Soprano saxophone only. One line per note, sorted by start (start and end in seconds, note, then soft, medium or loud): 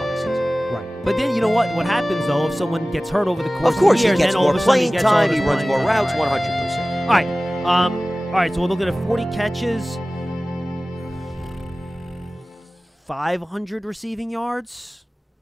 0.00 0.29 D5 medium
0.28 0.79 C5 medium
1.07 1.47 C5 medium
1.46 1.84 F5 medium
1.86 2.59 D5 medium
3.39 4.18 A#4 medium
4.16 4.57 C5 medium
4.57 4.73 D5 medium
4.98 5.86 E5 medium
5.85 7.82 F5 loud